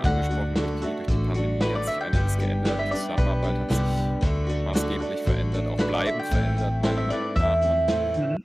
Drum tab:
HH |xxxxxxxx|xxxxxxxx|xxxxxxxx|xxxxxxxx|
SD |--o---o-|--o---o-|--o---o-|--o---o-|
BD |o---o---|o---o---|o---o---|o---o---|